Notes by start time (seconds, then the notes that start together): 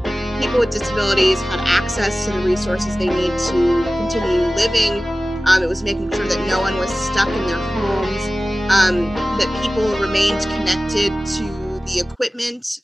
Already playing: G3 A#3 C4 F4
0.04 F1 F2 G#3 C4 D#4 F4 G#4
0.23 G#3
0.42 G#3 A#3 C4 D#4 F4 G#4 A#4
0.61 D#4
0.80 F1 D#3 C4 C5
0.99 F4
1.18 G#3 A#3 C4 D#4 F4 G#4 A#4
1.37 F4
1.56 F2
1.74 G#3
1.93 F1 G#3 F4 G#4
2.13 D#4
2.32 D#3
2.51 F4
2.70 D#4
2.89 F4
3.07 E1 E3 G3 C4 E4 G4 C5
3.27 C4
3.46 G3 C4 E4 G4 A#4
3.65 E4
3.84 E1 C4 E4 E5
4.03 G4
4.22 G3 C4 E4 G4 A#4
4.41 G4
4.59 E3
4.79 C4
4.98 E1 G4
5.17 E4
5.36 C4
5.54 G4
5.73 E4
5.92 G4
6.11 F1 F2 G#3 C4 D#4 F4 G#4
6.30 G#3
6.49 G#3 A#3 C4 D#4 F4 A#4
6.68 C4
6.87 F1 D#3 C4 C5
7.06 F4
7.26 G#3 A#3 C4 D#4 F4 G#4 A#4
7.45 F4
7.64 F2
7.80 G#3 G#4
8.02 F1 G#3 F4 G#4
8.21 C4
8.40 D#3
8.59 F4
8.78 C4
8.97 F4
9.15 D#1 D#3 G3 A#3 C4 D#4 G4 A#4 C5
9.35 A#3
9.53 G3 A#3 D#4 G4 D#5
9.73 D#4
9.92 D#1 A#3 D#4 D#5
10.12 G4
10.29 G3 A#3 D#4 G4 A#4
10.50 G4
10.68 D#3
10.87 A#3
11.06 D#1 G4
11.26 D#4
11.44 A#3
11.63 G4
11.83 D#4
12.02 G4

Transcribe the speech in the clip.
people with disabilities had access to the resources they need to continue living um, it was making sure that no one was stuck in their homes, um, that people remained connected to the equipment